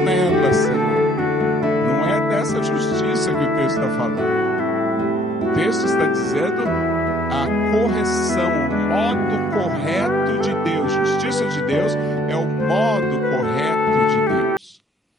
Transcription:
0.00 0.28 D3 medium
0.00 1.59 E3 soft
0.00 0.74 D4 soft
0.00 0.29 E4 medium
0.00 1.57 E4 medium
0.00 1.13 F#4 medium
0.00 1.59 D5 medium
0.07 0.51 A3 soft
0.29 1.63 D3 medium
0.29 1.63 E4 soft
0.29 0.66 G4 medium
0.51 0.96 A3 soft
0.65 0.75 B4 soft
0.74 1.18 D4 soft
0.74 1.20 A4 medium
0.96 1.40 A3 soft
1.18 2.05 D4 soft
1.18 1.64 F#4 medium
1.40 2.48 A3 soft
1.62 4.19 D3 medium
1.62 4.16 E3 soft
1.62 4.16 D4 soft
1.62 2.43 E4 medium
1.62 2.91 E4 soft
1.62 6.61 A4 medium
2.06 3.32 D4 soft
2.42 2.51 A4 soft
2.49 3.76 A3 soft
2.49 2.94 G4 medium
2.91 4.17 E4 medium
2.91 3.36 F#4 medium
3.33 4.26 D4 soft
3.33 3.78 E4 medium
3.76 4.99 A3 soft
3.76 4.17 D4 medium
4.17 6.65 A2 medium
4.17 6.63 G3 soft
4.17 6.63 C4 soft
4.17 5.41 E4 medium
4.17 4.61 F#4 medium
4.58 5.81 C4 medium
4.58 5.16 E4 medium
4.99 6.24 G3 soft
5.41 6.66 E4 medium
5.41 5.85 F#4 medium
5.83 6.73 C4 soft
5.83 6.16 G4 medium
6.16 6.25 G4 soft
6.24 6.74 G3 soft
6.24 6.67 F#4 medium
6.65 9.11 E2 medium
6.65 9.11 E3 soft
6.65 11.70 B3 soft
6.65 7.47 E4 medium
6.65 7.87 E4 medium
6.65 9.10 G#4 medium
7.07 8.29 B3 soft
7.46 8.69 G#3 soft
7.46 7.81 G#4 medium
7.81 7.89 G#4 soft
7.87 9.12 E4 medium
7.87 8.31 F#4 medium
8.29 9.53 B3 soft
8.29 8.69 E4 medium
8.70 9.21 G#3 soft
8.70 9.13 D4 medium
9.11 11.73 G2 medium
9.11 14.25 D3 soft
9.11 11.70 G3 soft
9.11 9.54 F#4 medium
9.53 10.83 D4 soft
9.53 9.65 E4 medium
9.64 9.78 E4 medium
9.64 9.69 F#4 soft
9.77 9.83 D4 soft
9.82 9.98 E4 medium
9.95 11.28 B3 soft
9.95 10.42 G4 medium
10.38 11.72 G4 soft
10.38 10.48 A4 medium
10.46 10.53 B4 soft
10.51 10.75 A4 medium
10.75 10.84 A4 soft
10.82 12.17 D4 soft
10.82 11.27 G4 medium
11.26 11.83 B3 soft
11.26 11.70 B4 medium
11.71 14.29 D3 medium
11.71 14.27 A3 soft
11.71 13.01 F#4 soft
11.71 14.27 F#4 soft
11.71 12.13 D5 medium
12.17 13.43 D4 soft
12.58 13.86 A3 soft
12.58 13.19 C5 medium
13.02 14.29 F#4 soft
13.22 13.37 B4 medium
13.37 13.44 B4 soft
13.43 14.37 D4 soft
13.43 14.28 A4 medium
13.87 14.38 A3 soft
14.27 14.57 C3 medium
14.27 14.57 C3 soft
14.27 14.57 E4 soft
14.27 14.57 G4 medium
14.31 14.57 B3 soft
14.31 14.57 E4 soft

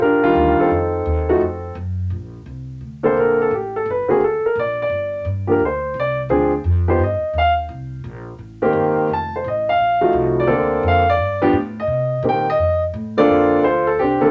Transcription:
0.00 0.34 A#1 medium
0.00 0.22 D4 medium
0.00 0.21 F4 medium
0.00 0.68 G4 medium
0.00 0.55 A#4 medium
0.23 0.68 D#3 medium
0.23 0.68 G3 medium
0.23 0.68 D4 medium
0.23 0.68 F4 loud
0.35 0.57 D2 loud
0.60 1.73 C4 medium
0.60 1.28 D#4 medium
0.60 1.72 A4 medium
0.70 1.05 F2 medium
1.06 1.40 D#2 loud
1.29 1.40 F3 medium
1.29 1.40 A3 medium
1.29 1.40 D#4 medium
1.29 1.40 F#4 medium
1.40 1.75 F2 medium
1.75 2.10 F#2 loud
2.10 2.44 A#1 medium
2.46 2.80 C2 medium
2.81 3.15 D2 medium
3.03 3.48 D3 medium
3.03 3.48 A#3 medium
3.03 3.48 C4 medium
3.03 3.40 A4 medium
3.03 3.16 C5 medium
3.16 3.50 A#1 medium
3.16 3.40 A#4 medium
3.42 3.52 A4 medium
3.51 3.85 A1 medium
3.51 3.75 G4 medium
3.76 3.87 A4 medium
3.86 4.07 G1 medium
3.90 4.10 B4 medium
4.08 4.19 D3 medium
4.08 4.20 A#3 medium
4.08 4.19 C4 medium
4.08 4.20 F#4 medium
4.08 4.21 G#4 medium
4.08 muted upright bass stroke soft
4.21 4.42 D2 medium
4.21 4.45 A4 medium
4.44 4.57 A#4 medium
4.44 muted upright bass stroke soft
4.56 4.89 A#1 loud
4.56 4.80 D5 medium
4.82 5.24 D5 medium
4.90 5.24 G1 medium
5.25 5.59 G2 loud
5.47 5.59 F3 medium
5.47 5.59 A#3 medium
5.47 5.59 D4 medium
5.47 5.59 G4 medium
5.51 5.62 A#4 medium
5.59 5.93 D2 medium
5.65 5.96 C5 medium
5.94 6.29 C2 medium
6.00 6.20 D5 medium
6.29 6.64 D2 medium
6.29 6.51 F3 medium
6.29 6.51 C4 medium
6.29 6.51 D4 medium
6.29 6.51 G#4 medium
6.64 6.98 F2 medium
6.88 6.99 F3 medium
6.88 6.99 B3 medium
6.88 6.99 D#4 medium
6.88 6.99 G4 medium
6.88 7.01 C5 medium
6.99 7.21 G2 medium
7.03 7.34 D#5 medium
7.21 muted upright bass stroke soft
7.33 7.68 D#2 medium
7.38 7.51 F5 medium
7.69 8.03 C2 medium
8.04 8.38 A#1 medium
8.38 8.72 A1 medium
8.62 9.07 D#3 medium
8.62 9.07 A#3 medium
8.62 9.07 C4 medium
8.62 9.07 G4 medium
8.73 8.95 G1 loud
8.97 muted upright bass stroke soft
9.09 9.43 F1 medium
9.13 9.34 A5 medium
9.36 9.46 C5 medium
9.44 9.77 A1 medium
9.44 9.68 D#5 medium
9.69 10.12 F5 medium
9.78 10.12 A#1 medium
10.01 10.46 F3 medium
10.01 10.46 A3 medium
10.01 10.47 D#4 medium
10.01 10.46 F#4 medium
10.13 10.47 C2 loud
10.40 10.82 D5 medium
10.47 10.82 D2 medium
10.47 11.01 D3 medium
10.47 11.01 A#3 medium
10.47 11.02 C4 medium
10.47 11.02 A4 medium
10.83 11.17 F2 loud
10.88 11.08 F5 medium
11.10 11.41 D5 loud
11.18 11.52 G2 medium
11.42 11.53 F3 medium
11.42 11.53 B3 medium
11.42 11.53 D4 medium
11.42 11.53 G4 medium
11.53 11.87 A2 loud
11.80 12.22 D#5 medium
11.87 12.22 C3 medium
12.23 12.57 A#2 loud
12.23 12.44 D#3 medium
12.23 12.44 A#3 soft
12.23 12.45 C4 medium
12.23 12.45 G4 medium
12.29 12.49 G5 medium
12.50 12.81 D#5 loud
12.58 12.93 F2 medium
12.94 13.28 A2 loud
13.17 13.62 D3 medium
13.17 13.62 A#3 medium
13.17 13.62 C4 medium
13.17 13.62 D4 medium
13.17 13.84 F4 medium
13.17 13.84 A4 medium
13.17 13.61 D5 loud
13.29 13.62 F2 medium
13.63 13.97 D2 medium
13.63 13.88 C5 medium
13.87 13.99 A4 medium
13.99 14.20 C2 medium
13.99 14.20 C4 medium
13.99 14.30 D4 medium
13.99 14.23 G4 medium
14.21 14.30 D3 medium
14.21 14.30 A#3 medium
14.21 14.30 C4 medium
14.21 14.30 A4 medium
14.21 muted upright bass stroke soft

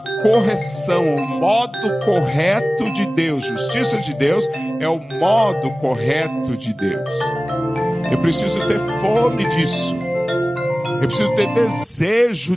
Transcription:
0.04 0.23 G4 medium
0.04 0.24 G4 medium
0.18 0.38 C3 medium
0.18 0.37 D5 medium
0.33 0.52 A#4 medium
0.33 0.52 F5 medium
0.33 0.52 D6 medium
0.46 0.66 D3 medium
0.46 0.65 G5 medium
0.61 0.80 G5 medium
0.75 0.94 D5 medium
0.89 1.08 G4 medium
0.89 1.08 A#4 medium
1.03 1.22 G5 medium
1.17 1.36 C4 medium
1.17 1.36 F5 medium
1.31 1.50 C5 medium
1.59 1.78 F5 medium
1.73 1.92 G4 medium
1.87 2.06 C3 medium
1.87 2.06 D5 medium
2.01 2.20 A#4 medium
2.01 2.20 F5 medium
2.01 2.20 D6 medium
2.16 2.34 D3 medium
2.16 2.34 G5 medium
2.29 2.48 G5 medium
2.44 2.62 D5 medium
2.57 2.76 G4 medium
2.57 2.76 A#4 medium
2.72 2.90 G5 medium
2.85 3.04 C4 medium
2.85 3.04 F5 medium
2.99 3.18 C5 medium
3.27 3.46 F5 medium
3.41 3.60 G4 medium
3.41 3.61 G4 medium
3.55 3.74 C3 medium
3.55 3.74 D5 medium
3.69 3.88 A#4 medium
3.69 3.88 F5 medium
3.69 3.88 D6 medium
3.83 4.02 D3 medium
3.83 4.02 G5 medium
3.97 4.16 G5 medium
4.12 4.30 D5 medium
4.26 4.45 G4 medium
4.26 4.44 A#4 medium
4.40 4.58 G5 medium
4.54 4.73 C4 medium
4.54 4.72 E5 medium
4.68 4.87 C5 medium
4.97 5.15 E5 medium
5.10 5.29 G4 medium
5.24 5.43 C3 medium
5.24 5.43 D5 medium
5.37 5.57 A#4 medium
5.37 5.56 E5 medium
5.37 5.56 D6 medium
5.52 5.71 D3 medium
5.52 5.70 G5 medium
5.66 5.84 G5 medium
5.79 5.98 D5 medium
5.94 6.13 G4 medium
5.94 6.13 A#4 medium
6.08 6.27 G5 medium
6.22 6.41 C4 medium
6.22 6.41 E5 medium
6.36 6.55 C5 medium
6.65 6.83 E5 soft
6.79 6.97 G4 medium
6.93 7.11 C3 medium
6.93 7.11 D5 medium
7.06 7.25 A#4 medium
7.06 7.25 E5 medium
7.06 7.19 D6 medium
7.20 10.41 D2 medium
7.20 7.39 D3 medium
7.20 10.39 F4 medium
7.20 7.39 A4 medium
7.20 10.39 C5 medium
7.20 7.39 A5 medium
7.20 7.39 D6 medium
7.35 7.53 F5 medium
7.48 7.67 C3 medium
7.48 7.67 E4 medium
7.48 7.67 E5 medium
7.48 7.67 F5 medium
7.62 7.81 A4 medium
7.76 7.95 F3 medium
7.76 7.95 A4 medium
7.76 7.95 A5 medium
7.91 8.09 F5 medium
8.04 8.23 C4 medium
8.04 8.23 D5 medium
8.04 8.23 E5 medium
8.18 8.37 E5 medium
8.33 8.51 C5 medium
8.33 8.51 F5 medium
8.46 8.65 A4 medium
8.60 8.79 C3 medium
8.60 8.79 F4 medium
8.60 8.79 E5 medium
8.75 8.93 F5 medium
8.88 9.07 D3 medium
8.88 9.07 A4 medium
8.88 9.07 A5 medium
8.88 9.07 D6 medium
9.03 9.21 F5 medium
9.16 9.35 C3 medium
9.16 9.35 E4 medium
9.16 9.35 E5 medium
9.16 9.35 F5 medium
9.31 9.49 A4 medium
9.44 9.63 F3 medium
9.44 9.63 A4 medium
9.44 9.63 A5 medium
9.60 9.77 F5 medium
9.72 9.91 C4 medium
9.72 9.91 D5 medium
9.72 9.91 E5 medium
9.87 10.05 E5 medium
10.01 10.19 C5 medium
10.01 10.19 F5 medium
10.14 10.33 A4 medium
10.28 10.47 C3 medium
10.28 10.47 F4 medium
10.28 10.47 E5 medium
10.42 10.61 F5 medium
10.56 11.84 A#1 medium
10.56 10.75 D3 medium
10.56 11.84 D4 medium
10.56 11.84 F4 medium
10.56 10.75 C5 medium
10.56 11.84 D5 medium
10.56 10.75 C6 medium
10.56 10.75 F6 medium
10.70 10.89 A#5 medium
10.84 11.03 C3 medium
10.84 11.04 F4 medium
10.84 11.03 F5 medium
10.84 11.03 A#5 medium
10.97 11.17 A#4 medium
11.12 11.31 A#3 medium
11.12 11.32 C5 medium
11.12 11.31 C6 medium
11.25 11.45 A#5 medium
11.40 11.60 C4 medium
11.40 11.59 D5 medium
11.40 11.59 F5 medium
11.54 11.73 F5 medium
11.68 11.84 D5 medium
11.68 11.84 A#5 medium
11.81 11.84 A#4 medium

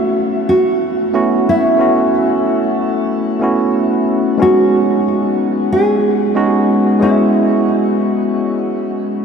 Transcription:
0.00 1.09 A3 medium
0.00 1.10 B3 medium
0.00 1.10 C#4 medium
0.00 1.11 E4 medium
0.00 0.48 F#4 loud
0.00 1.11 F#4 medium
0.49 1.43 F#4 loud
1.13 1.75 A3 medium
1.13 1.75 B3 medium
1.13 1.75 C#4 medium
1.13 1.76 E4 medium
1.13 1.76 F#4 loud
1.49 2.42 E4 medium
1.77 3.37 A3 medium
1.77 3.38 B3 medium
1.77 3.38 C#4 medium
1.77 3.39 E4 medium
1.77 3.39 F#4 medium
3.40 4.35 A3 medium
3.40 4.36 B3 medium
3.40 4.36 C#4 medium
3.40 4.36 E4 medium
3.40 4.37 F#4 loud
4.38 6.31 G#3 loud
4.38 6.31 B3 medium
4.38 6.31 C#4 medium
4.38 6.32 D#4 medium
4.42 6.33 F#4 loud
4.42 5.68 F#4 loud
5.72 6.62 G#4 loud
6.35 6.97 G#3 loud
6.35 6.97 B3 medium
6.35 6.97 C#4 medium
6.35 6.97 D#4 medium
6.35 6.98 F#4 loud
6.62 7.06 F#4 loud
7.00 8.59 G#3 medium
7.00 8.60 B3 medium
7.00 8.60 C#4 medium
7.00 8.61 E4 medium
7.00 8.93 E4 medium
7.00 8.61 F#4 medium

